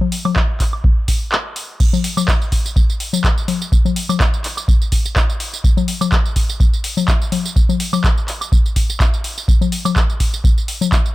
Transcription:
0.01 low conga
0.12 open hi-hat
0.25 low conga, high woodblock
0.36 kick, clap
0.60 kick, clap, open hi-hat
0.73 high woodblock
0.84 kick
1.08 kick, open hi-hat
1.32 clap
1.56 open hi-hat
1.80 kick, tambourine, crash
1.93 tambourine, low conga
2.04 open hi-hat
2.17 tambourine, low conga, high woodblock
2.28 kick, clap, tambourine
2.42 tambourine
2.52 kick, open hi-hat
2.66 tambourine
2.76 kick, tambourine
2.90 tambourine
3.00 open hi-hat
3.13 tambourine, low conga
3.24 kick, clap, tambourine
3.38 tambourine
3.48 open hi-hat, low conga
3.62 tambourine
3.72 kick, tambourine
3.85 tambourine, low conga
3.96 open hi-hat
4.09 tambourine, low conga, high woodblock
4.20 kick, clap, tambourine
4.34 tambourine
4.44 clap, open hi-hat
4.57 tambourine, high woodblock
4.68 kick, tambourine
4.82 tambourine
4.92 kick, open hi-hat
5.06 tambourine
5.16 kick, clap, tambourine
5.30 tambourine
5.40 open hi-hat
5.54 tambourine
5.64 kick, tambourine
5.77 tambourine, low conga
5.88 open hi-hat
6.01 tambourine, low conga, high woodblock
6.12 kick, clap, tambourine
6.26 tambourine
6.36 kick, open hi-hat
6.49 tambourine
6.60 kick, tambourine
6.74 tambourine
6.84 open hi-hat
6.97 tambourine, low conga
7.08 kick, clap, tambourine
7.22 tambourine
7.32 open hi-hat, low conga
7.46 tambourine
7.56 kick, tambourine
7.69 tambourine, low conga
7.80 open hi-hat
7.93 tambourine, low conga, high woodblock
8.04 kick, clap, tambourine
8.18 tambourine
8.28 clap, open hi-hat
8.41 tambourine, high woodblock
8.52 kick, tambourine
8.66 tambourine
8.76 kick, open hi-hat
8.90 tambourine
9.00 kick, clap, tambourine
9.14 tambourine
9.24 open hi-hat
9.38 tambourine
9.48 kick, tambourine
9.61 tambourine, low conga
9.72 open hi-hat
9.85 tambourine, low conga, high woodblock
9.96 kick, clap, tambourine
10.10 tambourine
10.20 kick, open hi-hat
10.34 tambourine
10.44 kick, tambourine
10.58 tambourine
10.68 open hi-hat
10.81 tambourine, low conga
10.92 kick, clap, tambourine
11.06 tambourine

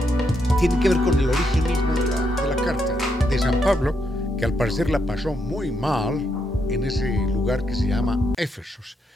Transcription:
Already playing: B1 D3 A3 B3 D4 D5 C#6
0.01 closed hi-hat
0.08 closed hi-hat
0.19 A1, cross-stick
0.29 B1, kick, closed hi-hat
0.34 closed hi-hat
0.40 closed hi-hat
0.45 closed hi-hat
0.50 G1 A3 F#4 G4 A4 F#5 B5, kick, closed hi-hat
0.71 closed hi-hat
0.92 closed hi-hat
1.13 G1, kick, closed hi-hat
1.33 clap, closed hi-hat
1.54 G1, kick, closed hi-hat
1.61 closed hi-hat
1.65 cross-stick, closed hi-hat
1.75 closed hi-hat
1.96 cross-stick, closed hi-hat
2.01 closed hi-hat
2.06 closed hi-hat
2.11 closed hi-hat
2.17 closed hi-hat
2.37 C#5, closed hi-hat
2.58 B4, closed hi-hat
2.79 C#5, closed hi-hat
3.00 clap, closed hi-hat
3.21 G1 D5, kick, closed hi-hat
3.32 cross-stick
3.42 E5, closed hi-hat
3.53 cross-stick
3.62 D5, closed hi-hat
3.68 closed hi-hat
3.73 closed hi-hat
3.78 closed hi-hat
3.83 E1 G3 A3 D4 G4 A4 F#5 G5 D6
4.46 E1
4.68 clap
4.87 E1
6.34 clap
6.54 E1
6.85 D1
6.96 E1
7.17 G1 B3 B5
7.79 G1
8.01 clap
8.21 G1

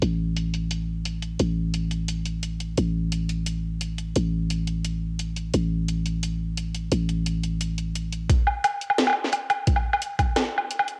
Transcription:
0.02 A1, closed hi-hat
0.36 closed hi-hat
0.54 closed hi-hat
0.71 closed hi-hat
1.05 closed hi-hat
1.22 closed hi-hat
1.40 A1, closed hi-hat
1.74 closed hi-hat
1.91 closed hi-hat
2.08 closed hi-hat
2.26 closed hi-hat
2.43 closed hi-hat
2.60 closed hi-hat
2.78 A1, closed hi-hat
3.12 closed hi-hat
3.29 closed hi-hat
3.47 closed hi-hat
3.81 closed hi-hat
3.98 closed hi-hat
4.16 A1, closed hi-hat
4.50 closed hi-hat
4.67 closed hi-hat
4.84 closed hi-hat
5.19 closed hi-hat
5.36 closed hi-hat
5.53 A1, closed hi-hat
5.88 closed hi-hat
6.05 closed hi-hat
6.23 closed hi-hat
6.57 closed hi-hat
6.74 closed hi-hat
6.92 A1, closed hi-hat
7.09 closed hi-hat
7.26 closed hi-hat
7.44 closed hi-hat
7.61 closed hi-hat
7.78 closed hi-hat
7.95 closed hi-hat
8.12 closed hi-hat
8.29 kick, closed hi-hat
8.47 low woodblock
8.64 closed hi-hat, low woodblock
8.81 closed hi-hat
8.90 low woodblock
8.98 snare, closed hi-hat
9.07 low woodblock
9.10 low woodblock
9.13 low woodblock
9.24 snare
9.33 closed hi-hat, low woodblock
9.50 closed hi-hat, low woodblock
9.67 kick, closed hi-hat
9.76 low woodblock
9.93 low woodblock
10.02 closed hi-hat
10.19 kick, closed hi-hat, low woodblock
10.36 snare, closed hi-hat, low woodblock
10.58 low woodblock
10.71 closed hi-hat
10.79 low woodblock
10.88 closed hi-hat

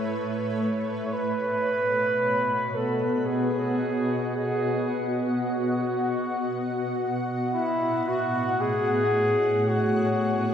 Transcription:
Already playing: A2 A3 B4 C#5 E5
1.05 C#5
1.11 B2 B4
1.31 B3
1.52 F#5
1.62 F#4
1.75 D#5
2.75 A4
3.26 G#4
4.36 G#4
5.41 F#4
7.52 A2 E4
8.08 A3 F#4
8.24 C#5
8.52 G#4
8.61 G#4
9.68 F#4

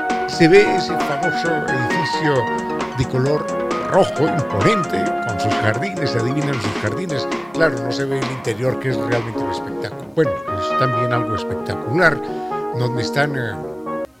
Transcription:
Already playing: D#3 F#3 A#3 D#4 F#4 A#4 F#5
0.10 D#2 F#3, snare, closed hi-hat
0.21 F#4
0.33 D#3 F#3, kick, closed hi-hat
0.44 F#5
0.55 F#3 A#3 D#4 F#4 A#4 F#5, closed hi-hat
0.66 D#2 A#5
0.78 F#3, kick, closed hi-hat
0.89 D#3 D#6
1.00 D#2 F#3 F5, snare, clap, closed hi-hat
1.12 F#6
1.23 D#2 F#3 F#5, closed hi-hat
1.34 A#3
1.45 D#2 F#3 G#3 A#3 D#4 F#4 A#4 F#5, kick, closed hi-hat
1.57 A#3
1.68 D#2 F#3 A#3 D#4 F#4 C#5 G#5, closed hi-hat
1.79 D#4
1.90 D#2 F#3 A#5, snare, closed hi-hat
2.02 F#4
2.13 D#3 F#3 A#5, closed hi-hat
2.24 F#5
2.36 F#3 A#3 D#4 F#4 A#4, kick, closed hi-hat
2.47 D#2 A#5
2.58 F#3, kick, closed hi-hat
2.69 D#3 D#6
2.81 D#2 F#3, snare, clap, closed hi-hat
2.92 F#6
3.03 D#2 F#3, closed hi-hat
3.14 A#3
3.26 F2 B2 F3 B3 F4 G#4 B4 C#5, kick, closed hi-hat
3.37 G#3
3.48 F2 F3 B3 F4 G#4 B4, closed hi-hat
3.60 B3
3.71 F2 F3 D#5, snare, closed hi-hat
3.82 F4
3.94 F3, kick, closed hi-hat
4.05 F5
4.16 F3 B3 F4 G#4 B4 F5, closed hi-hat
4.27 F2 G#5
4.39 F3 C#5, kick, closed hi-hat
4.50 F3 B5
4.61 F2 F3 D#5, snare, clap, closed hi-hat
4.72 F6
4.84 F2 F3 F5, closed hi-hat
4.95 G#3
5.06 C#2 C#3 F3 C#4 F4 G#4 C#5, kick, closed hi-hat
5.17 G#3
5.29 C#2 F3 C#4 F4 G#4 C#5, closed hi-hat
5.40 C#4
5.51 C#2 F3, snare, closed hi-hat
5.63 F4
5.74 C#3 F3, kick, closed hi-hat
5.85 F5
5.96 F3 C#4 F4 G#4 C#5, kick, closed hi-hat
6.08 C#2 G#5
6.19 F3, kick, closed hi-hat
6.30 C#3 C#6
6.41 C#2 F3, snare, closed hi-hat
6.53 F6, snare
6.64 C#2 F3, snare, open hi-hat
6.75 G#3, snare
6.87 C#2 C#3 F3 G#3 C#4 F4 G#4 C#5, kick, closed hi-hat
7.09 C#2 C#4 F4 G#4 C#5, closed hi-hat
7.32 C#2, snare, closed hi-hat
7.54 C#3 C#4 F4 G#4 C#5, kick, closed hi-hat
7.77 closed hi-hat
7.88 C#2
8.00 kick, closed hi-hat
8.11 C#3
8.22 C#2, snare, closed hi-hat
8.44 C#2, closed hi-hat
8.67 C#2 C#4 D#4 F4 G#4 C#5, kick
8.90 C#2 C#4 F4 G#4 C#5
9.12 C#2, snare
9.35 C#3 C#4 F4 G#4 A#4
9.57 kick, high tom
9.69 C#2, high tom
9.80 mid tom
9.91 C#3, mid tom
10.02 C#2, mid tom
10.25 C#2 C#5, floor tom
10.36 floor tom
10.48 D#2 A#3 D#4 F#4 A#4 D#5, kick
10.70 D#2 D#5
10.93 D#2
11.15 D#3, kick
11.38 A#4
11.49 D#2
11.60 G#4, kick
11.72 D#3
11.83 D#2
12.05 D#2
12.28 D#2 F#4, kick
12.51 D#2 G#4
12.73 D#2 A#4
12.96 D#3
13.18 kick
13.30 D#2
13.41 kick
13.52 D#3
13.63 D#2
13.86 D#2 C#5

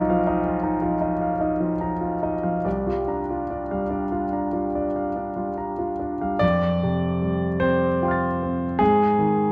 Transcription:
Already playing: B1 F3 D#4 F4 D#5 A#5
0.10 F3 F5
0.27 D#4 D#5
0.45 F4
0.63 D#4 A#5
0.82 F3 F4
1.01 D#4 D#5
1.21 F5
1.41 D#4 D#5
1.60 F3 F4
1.81 D#4 A#5
2.01 F4
2.23 D#4 D#5
2.43 F3 F5
2.65 C2 D5
2.87 G3 F4
3.08 D4 A#5
3.31 F4
3.50 D4 D5
3.71 G3 F5
3.90 D4 D5
4.12 F4
4.33 D4 A#5
4.53 G3 F4
4.75 D4 D5
4.96 F5
5.16 D4 D5
5.36 G3 F4
5.57 D4 A#5
5.79 F4
5.99 D4 D5
6.21 G3 F5
6.39 F2 D5
6.83 C3
7.22 G3
7.60 C4 C5
8.02 F4 G5 C6
8.08 F6 A6
8.43 C4
8.79 G#2 G#4
9.19 D#3

